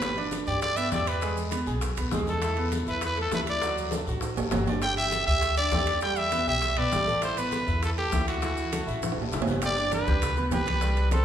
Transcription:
Already playing: upright bass G1, trumpet B4
0.01 grand piano G4 G5, high bongo, high conga, high timbale, long guiro, maracas
0.17 grand piano D4 D5, high bongo, high conga, high timbale
0.31 high bongo, high conga, high timbale, short guiro, maracas
0.47 upright bass G2, grand piano G4 G5, trumpet D5, high conga, short guiro, maracas
0.62 trumpet D5, high bongo, high conga, high timbale, maracas
0.77 grand piano B3 B4, trumpet E5, high bongo, high conga, high timbale, maracas
0.92 upright bass E2, grand piano G4 G5, trumpet D5, high bongo, low bongo, high conga, short guiro, maracas
1.06 trumpet B4, high bongo, high conga, high timbale, short guiro, maracas
1.22 grand piano G#3 G#4, high bongo, high conga, high timbale, long guiro, maracas
1.37 high bongo, high conga, maracas
1.51 grand piano B3 B4, high bongo, high conga, high timbale, short guiro, maracas
1.67 upright bass B1, grand piano G#4 G#5, high bongo, high conga, short guiro, maracas
1.81 high bongo, high conga, high timbale, long guiro, maracas
1.96 upright bass D2, grand piano B3 B4, high bongo, high conga, high timbale, maracas
2.11 upright bass E2, grand piano G#3 G#4, high bongo, low bongo, high conga, low timbale, short guiro, maracas
2.27 grand piano A3 A4, trumpet A4, high conga, short guiro, maracas
2.42 grand piano E4 E5, high bongo, high conga, high timbale, long guiro, maracas
2.57 grand piano B3 B4, high bongo, high conga, high timbale
2.72 high bongo, high conga, high timbale, short guiro, maracas
2.87 upright bass E2, grand piano E4 E5, trumpet B4, high conga, short guiro, maracas
3.01 high bongo, high conga, high timbale, long guiro, maracas
3.05 trumpet B4
3.17 grand piano A3 A4, high bongo, high conga, high timbale
3.22 trumpet A4
3.32 upright bass D2, grand piano E4 E5, trumpet B4, high bongo, low bongo, high conga, low timbale, short guiro, maracas
3.47 trumpet D5, high bongo, high conga, high timbale, short guiro, maracas
3.62 grand piano F#3 F#4, high bongo, high conga, high timbale, long guiro, maracas
3.77 high bongo, high conga, maracas
3.91 grand piano A3 A4, high bongo, high conga, high timbale, short guiro, maracas
4.06 upright bass A1, grand piano F#4 F#5, high bongo, high conga, short guiro, maracas
4.21 high bongo, high conga, high timbale, long guiro, maracas
4.37 upright bass A1, grand piano A3 A4, high bongo, high conga, low timbale, maracas
4.51 upright bass G1, grand piano F#3 F#4, high bongo, low bongo, high conga, low timbale, short guiro, maracas
4.66 grand piano D4 D5, high conga, low timbale, short guiro, maracas
4.82 grand piano G4 G5, trumpet G5, high bongo, high conga, high timbale, long guiro, maracas
4.97 grand piano G4 G5, trumpet E5, high bongo, high conga, high timbale
5.12 high bongo, high conga, high timbale, short guiro, maracas
5.27 upright bass D2, grand piano G4 G5, trumpet E5, high conga, short guiro, maracas
5.41 high bongo, high conga, high timbale, long guiro, maracas
5.57 grand piano D4 D5, trumpet D5, high bongo, high conga, high timbale, maracas
5.71 upright bass E2, grand piano G4 G5, high bongo, low bongo, high conga, low timbale, short guiro, maracas
5.86 high bongo, high conga, high timbale, short guiro, maracas
6.01 grand piano G3 G4, trumpet G5, high bongo, high conga, high timbale, long guiro, maracas
6.16 trumpet E5, high bongo, high conga, maracas
6.31 grand piano B3 B4, high bongo, high conga, high timbale, short guiro, maracas
6.47 upright bass B1, grand piano G4 G5, trumpet E5, high bongo, high conga, short guiro, maracas
6.62 high bongo, high conga, high timbale, long guiro, maracas
6.77 upright bass B1, grand piano B3 B4, trumpet D5, high bongo, high conga, high timbale
6.91 upright bass A1, grand piano G3 G4, high bongo, low bongo, high conga, short guiro, maracas
7.07 grand piano A3 A4, high conga, short guiro, maracas
7.22 grand piano E4 E5, trumpet C5, high bongo, high conga, high timbale, long guiro, maracas
7.37 grand piano B3 B4, trumpet B4, high bongo, high conga, high timbale, maracas
7.52 high bongo, high conga, high timbale, short guiro, maracas
7.67 upright bass E2, grand piano E4 E5, high conga, short guiro, maracas
7.82 trumpet A4, high bongo, high conga, high timbale, long guiro, maracas
7.97 grand piano A3 A4, trumpet G4, high bongo, high conga, high timbale
8.12 upright bass D2, grand piano E4 E5, high bongo, low bongo, high conga, low timbale, short guiro, maracas
8.28 trumpet F#4, high bongo, high conga, high timbale, short guiro, maracas
8.42 grand piano E3 E4, high bongo, high conga, high timbale, long guiro, maracas
8.57 high bongo, high conga, maracas
8.72 grand piano A3 A4, high bongo, high conga, high timbale, short guiro, maracas
8.87 upright bass A1, grand piano E4 E5, high bongo, high conga, short guiro, maracas
9.02 high bongo, high conga, high timbale, long guiro, maracas
9.12 high timbale
9.16 upright bass A1, grand piano A3 A4, high bongo
9.22 low timbale
9.31 upright bass G1, grand piano E3 E4, high bongo, low bongo, low conga, short guiro, maracas
9.42 low timbale
9.47 grand piano B3 B4, low conga, short guiro, maracas
9.51 low timbale
9.62 grand piano G4 G5 G6, trumpet D5, high bongo, high conga, high timbale, maracas
9.76 grand piano D4 D5 D6, high bongo, high conga, maracas
9.92 trumpet B4, high bongo, high conga, high timbale, low timbale, maracas
10.07 upright bass D2, grand piano G4 G5 G6, high conga, maracas
10.22 high bongo, high conga, low conga, high timbale, maracas
10.37 grand piano B3 B4 B5, high bongo, high conga, maracas
10.51 upright bass C2, grand piano G4 G5 G6, trumpet B4, high bongo, low bongo, high conga, high timbale, low timbale, maracas
10.66 high bongo, high conga, high timbale, maracas
10.81 grand piano G3 G4 G5, high bongo, high conga, maracas
10.97 high bongo, high conga, high timbale, maracas
11.11 grand piano C4 C5 C6, trumpet A4, high bongo, high conga, high timbale, low timbale, maracas

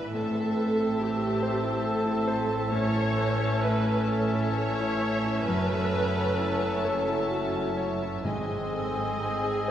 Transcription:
Already playing: bassoon E3, grand piano E4 B4 D5, viola section B4, violin section E5
0.11 double bass section A1, cello section A2, grand piano A2, french horn section A3 C4, clarinet C4, viola section A4, violin section C5 A5, oboe E5, flute A5
0.35 grand piano A4
0.56 grand piano B4
0.78 grand piano A4
0.99 grand piano E4, viola section G4
1.23 grand piano A4
1.43 grand piano C5
1.63 grand piano E4
1.84 grand piano A4, viola section A4
2.05 grand piano E4
2.28 grand piano C5
2.50 grand piano E4
2.72 grand piano A2, bassoon E3, clarinet C#4, french horn section C#4, viola section C#5, violin section C#5 E5
2.96 grand piano A4
3.17 grand piano B4
3.40 grand piano A4
3.62 grand piano E4, viola section B4
3.85 grand piano A4
4.08 viola section A4, grand piano C#5
4.33 grand piano E4
4.55 grand piano A4, viola section C#5
4.80 grand piano E4
5.02 grand piano C#5
5.26 grand piano E4
5.45 double bass section F#1, cello section F#2, grand piano F#2, bassoon F#3, french horn section A3, viola section B4, oboe E5, violin section A5, flute A5
5.72 grand piano A4
5.93 grand piano B4
6.15 grand piano A4
6.39 grand piano E4
6.62 grand piano A4
6.84 viola section A4, grand piano C#5
7.09 grand piano E4
7.30 viola section F#4, grand piano A4
7.56 grand piano E4
7.77 grand piano C#5
8.02 grand piano E4
8.23 double bass section G#1, grand piano G#2, timpani G#2, cello section G#2, french horn section G#3 C4, bassoon G#3, clarinet C4, violin section C5 D#5 G#5, oboe D#5, flute G#5
8.47 grand piano G#4
8.72 grand piano A4
8.95 grand piano G#4
9.20 grand piano D#4, viola section G#4
9.44 grand piano G#4

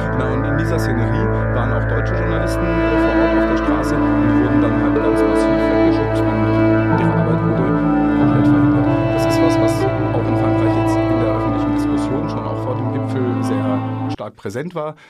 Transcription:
Already playing: synth drone A1 A2, bronze metallophone G3, analog synth pad A4 C5 D5 E5
2.36 horsehead fiddle E4
3.67 horsehead fiddle D4
3.73 horsehead fiddle D#4
3.81 horsehead fiddle D4
4.96 horsehead fiddle E4, bronze metallophone A4
6.25 horsehead fiddle E4
6.92 bronze metallophone E3
7.55 horsehead fiddle D4
8.23 bronze metallophone C3
8.86 horsehead fiddle E4
9.80 horsehead fiddle G4
9.87 horsehead fiddle E4
9.97 horsehead fiddle D#4
10.06 horsehead fiddle E4
10.16 horsehead fiddle E4
11.48 horsehead fiddle D4
12.77 horsehead fiddle C4
14.07 horsehead fiddle D4

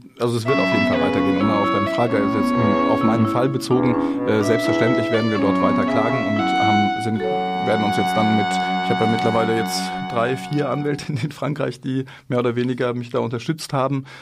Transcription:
0.47 cello F#2, marimba C#4, violin E5
0.72 marimba B3
0.95 cello C#3, violin B4
1.18 marimba C#4
1.39 cello F#2, marimba E4, violin C#5
1.64 marimba E4
1.86 violin E5
2.09 cello A2, marimba C#4, violin C#5
2.33 marimba B3
2.55 cello E2
2.79 marimba C#4
3.01 cello A2, marimba E4
3.25 marimba E4
3.71 cello E2, marimba D4
3.93 marimba C#4
4.17 cello B2
4.41 marimba D4, violin E5
4.64 cello E2, marimba E4
4.87 marimba E4
5.14 violin D5
5.35 cello F#2, marimba C#4, violin C#5
5.60 marimba B3
5.87 cello C#3, violin E5
6.11 marimba C#4
6.36 cello F#2, marimba E4, violin F#5
6.62 marimba E4
7.16 cello F#2, marimba F#4, violin F#5
7.20 marimba A4
7.24 marimba C#5 F#5

